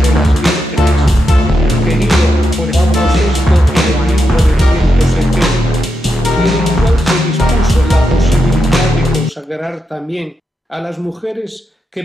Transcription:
0.00 0.14 C2 loud
0.00 4.55 D3 medium
0.00 4.55 A3 medium
0.00 4.55 F4 medium
0.04 closed hi-hat medium
0.04 ride soft
0.15 0.34 D2 loud
0.25 kick medium
0.25 closed hi-hat medium
0.36 closed hi-hat medium
0.46 snare loud
0.46 clap loud
0.46 closed hi-hat medium
0.46 ride medium
0.78 1.17 D2 loud
0.78 0.88 D4 loud
0.78 0.88 F4 medium
0.78 0.88 A4 loud
0.78 closed hi-hat medium
0.87 closed hi-hat medium
0.87 ride soft
1.08 kick loud
1.08 open hi-hat medium
1.28 1.47 D2 loud
1.28 1.41 D4 medium
1.28 1.41 F4 medium
1.28 1.41 A4 loud
1.28 kick loud
1.28 closed hi-hat medium
1.28 ride medium
1.49 1.68 D#1 medium
1.70 2.10 D#1 loud
1.70 closed hi-hat medium
1.70 ride soft
1.90 closed hi-hat medium
2.02 closed hi-hat medium
2.11 2.51 D2 loud
2.11 snare loud
2.11 clap medium
2.11 closed hi-hat medium
2.11 ride medium
2.43 closed hi-hat medium
2.52 closed hi-hat medium
2.52 ride soft
2.73 3.03 D2 loud
2.73 open hi-hat medium
2.94 3.13 D4 medium
2.94 3.13 F4 medium
2.94 3.13 A4 loud
2.94 closed hi-hat medium
2.94 ride medium
3.05 3.45 C2 loud
3.15 snare medium
3.35 closed hi-hat medium
3.35 ride soft
3.47 3.65 D2 loud
3.56 kick medium
3.56 closed hi-hat medium
3.67 3.86 D2 loud
3.67 closed hi-hat medium
3.77 snare loud
3.77 clap medium
3.77 closed hi-hat medium
3.77 ride medium
3.88 4.27 C2 loud
4.09 closed hi-hat medium
4.18 closed hi-hat medium
4.18 ride soft
4.29 4.58 D#1 loud
4.39 kick loud
4.39 open hi-hat medium
4.59 4.79 D#1 loud
4.59 9.29 D#3 medium
4.59 9.29 A#3 medium
4.59 4.72 D#4 loud
4.59 9.29 G4 medium
4.59 4.72 G4 medium
4.59 4.72 A#4 loud
4.59 kick loud
4.59 closed hi-hat medium
4.59 ride medium
4.80 4.99 F1 loud
5.01 5.41 F1 loud
5.01 closed hi-hat medium
5.01 ride soft
5.21 closed hi-hat medium
5.33 closed hi-hat medium
5.42 5.82 D#1 loud
5.42 snare loud
5.42 clap medium
5.42 closed hi-hat medium
5.42 ride medium
5.74 closed hi-hat soft
5.83 closed hi-hat medium
5.83 ride soft
6.04 6.34 D#1 loud
6.04 open hi-hat medium
6.25 6.44 D#4 medium
6.25 6.44 G4 medium
6.25 6.44 A#4 loud
6.25 closed hi-hat medium
6.25 ride medium
6.36 6.76 A#1 loud
6.46 snare medium
6.66 closed hi-hat medium
6.66 ride medium
6.78 6.96 D#1 loud
6.87 kick medium
6.87 closed hi-hat medium
6.98 closed hi-hat medium
7.08 snare loud
7.08 clap medium
7.08 closed hi-hat medium
7.08 ride medium
7.40 7.79 D#1 loud
7.40 7.50 D#4 loud
7.40 7.50 G4 medium
7.40 7.50 A#4 loud
7.40 closed hi-hat medium
7.49 closed hi-hat medium
7.49 ride soft
7.70 kick loud
7.70 open hi-hat loud
7.90 8.10 D#1 loud
7.90 8.03 D#4 loud
7.90 8.03 G4 medium
7.90 8.03 A#4 loud
7.90 kick loud
7.90 closed hi-hat medium
7.90 ride medium
8.11 8.30 F1 loud
8.32 8.72 F1 loud
8.32 closed hi-hat medium
8.32 ride soft
8.52 closed hi-hat medium
8.64 closed hi-hat medium
8.73 9.13 D#1 loud
8.73 snare loud
8.73 clap medium
8.73 closed hi-hat medium
8.73 ride medium
9.05 closed hi-hat medium
9.14 closed hi-hat medium
9.14 ride soft

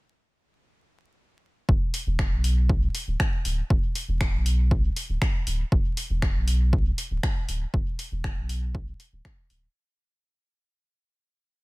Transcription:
1.69 1.77 E1 medium
1.69 kick loud
1.94 open hi-hat medium
2.07 2.33 E1 medium
2.19 finger snap medium
2.19 kick loud
2.32 2.88 B1 medium
2.44 open hi-hat medium
2.69 kick loud
2.95 open hi-hat medium
3.08 3.16 D1 medium
3.20 finger snap medium
3.20 kick loud
3.45 3.62 D1 loud
3.45 open hi-hat medium
3.70 3.79 E1 loud
3.70 kick loud
3.95 open hi-hat medium
4.08 4.35 E1 medium
4.21 finger snap medium
4.21 kick loud
4.34 4.90 B1 medium
4.46 open hi-hat medium
4.71 kick loud
4.96 open hi-hat medium
5.09 5.17 D1 medium
5.22 finger snap medium
5.22 kick loud
5.47 5.63 D1 medium
5.47 open hi-hat medium
5.72 5.80 E1 loud
5.72 kick loud
5.97 open hi-hat medium
6.10 6.37 E1 medium
6.22 finger snap medium
6.22 kick loud
6.35 6.91 B1 loud
6.48 open hi-hat medium
6.73 kick loud
6.98 open hi-hat medium
7.11 7.19 D1 medium
7.23 finger snap medium
7.23 kick loud
7.49 7.65 D1 loud
7.49 open hi-hat medium
7.74 7.82 E1 medium
7.74 kick loud
7.99 open hi-hat medium
8.12 8.39 E1 medium
8.24 finger snap medium
8.24 kick loud
8.37 8.93 B1 medium
8.49 open hi-hat medium
8.75 kick loud
9.00 open hi-hat medium
9.13 9.21 D1 medium
9.25 finger snap medium
9.25 kick loud
9.50 9.67 D1 loud
9.50 open hi-hat medium

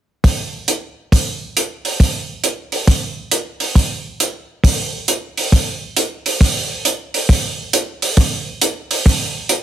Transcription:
0.24 kick soft
0.24 open hi-hat soft
0.68 closed hi-hat soft
1.12 kick soft
1.12 open hi-hat soft
1.57 closed hi-hat soft
1.85 open hi-hat soft
2.00 kick soft
2.00 open hi-hat soft
2.44 closed hi-hat soft
2.72 open hi-hat soft
2.87 kick soft
2.87 open hi-hat soft
3.31 closed hi-hat soft
3.60 open hi-hat soft
3.75 kick soft
3.75 open hi-hat soft
4.20 closed hi-hat soft
4.64 kick soft
4.64 open hi-hat soft
5.08 closed hi-hat soft
5.38 open hi-hat soft
5.52 kick soft
5.52 open hi-hat soft
5.97 closed hi-hat soft
6.26 open hi-hat soft
6.41 kick soft
6.41 open hi-hat soft
6.85 closed hi-hat soft
7.14 open hi-hat soft
7.29 kick soft
7.29 open hi-hat soft
7.73 closed hi-hat soft
8.02 open hi-hat soft
8.17 kick soft
8.17 open hi-hat soft
8.62 closed hi-hat soft
8.91 open hi-hat soft
9.06 kick soft
9.06 open hi-hat soft
9.49 closed hi-hat soft

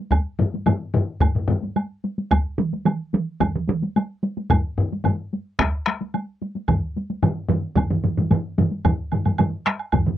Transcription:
0.11 taiko medium
0.11 taiko high medium
0.11 high woodblock medium
0.39 taiko low-mid loud
0.39 taiko high medium
0.54 taiko high medium
0.66 taiko low-mid loud
0.66 taiko high medium
0.66 high woodblock medium
0.94 taiko low-mid loud
0.94 taiko high soft
1.21 taiko loud
1.21 taiko low-mid medium
1.21 taiko high medium
1.21 high woodblock medium
1.35 taiko low-mid medium
1.48 taiko low-mid loud
1.48 taiko high medium
1.62 taiko high soft
1.76 taiko high medium
1.76 high woodblock soft
2.04 taiko high soft
2.18 taiko high soft
2.31 taiko loud
2.31 taiko high medium
2.31 high woodblock medium
2.58 taiko mid loud
2.58 taiko high medium
2.73 taiko high soft
2.86 taiko mid loud
2.86 taiko high medium
2.86 high woodblock soft
3.13 taiko mid loud
3.13 taiko high soft
3.40 taiko loud
3.40 taiko mid medium
3.40 taiko high medium
3.40 high woodblock medium
3.56 taiko mid medium
3.69 taiko mid loud
3.69 taiko high medium
3.82 taiko high soft
3.96 taiko high medium
3.96 high woodblock soft
4.23 taiko high medium
4.37 taiko high medium
4.50 taiko loud
4.50 taiko low-mid medium
4.50 taiko high medium
4.50 high woodblock medium
4.78 taiko low-mid medium
4.92 taiko high soft
5.04 taiko low-mid medium
5.04 taiko high medium
5.04 high woodblock soft
5.33 taiko high soft
5.59 taiko rim medium
5.59 taiko loud
5.59 taiko high medium
5.59 high woodblock medium
5.86 taiko rim medium
5.86 taiko high medium
6.01 taiko high soft
6.14 taiko high medium
6.14 high woodblock soft
6.42 taiko high soft
6.55 taiko high soft
6.68 taiko loud
6.68 taiko low-mid medium
6.68 taiko mid medium
6.68 taiko high medium
6.68 high woodblock soft
6.96 taiko high soft
7.10 taiko high soft
7.23 taiko low-mid loud
7.23 taiko mid medium
7.23 taiko high medium
7.23 high woodblock soft
7.50 taiko low-mid loud
7.50 taiko mid loud
7.50 taiko high soft
7.76 taiko loud
7.76 taiko low-mid medium
7.76 taiko mid medium
7.76 taiko high medium
7.76 high woodblock soft
7.90 taiko low-mid medium
7.90 taiko mid medium
8.04 taiko low-mid medium
8.04 taiko mid medium
8.04 taiko high soft
8.18 taiko low-mid medium
8.18 taiko mid medium
8.18 taiko high soft
8.31 taiko low-mid medium
8.31 taiko mid loud
8.31 taiko high medium
8.31 high woodblock soft
8.58 taiko low-mid loud
8.58 taiko mid medium
8.58 taiko high medium
8.71 taiko high soft
8.85 taiko loud
8.85 taiko low-mid medium
8.85 taiko mid loud
8.85 taiko high medium
8.85 high woodblock medium
9.12 taiko low-mid medium
9.12 taiko mid medium
9.12 taiko high medium
9.12 high woodblock soft
9.25 taiko low-mid medium
9.25 taiko mid medium
9.25 taiko high medium
9.25 high woodblock soft
9.38 taiko low-mid medium
9.38 taiko mid medium
9.38 taiko high medium
9.38 high woodblock medium
9.66 taiko rim medium
9.66 taiko high soft
9.66 high woodblock soft
9.79 high woodblock soft
9.92 taiko medium
9.92 taiko low-mid medium
9.92 taiko mid medium
9.92 taiko high medium
9.92 high woodblock medium
10.06 taiko low-mid medium
10.06 taiko mid medium

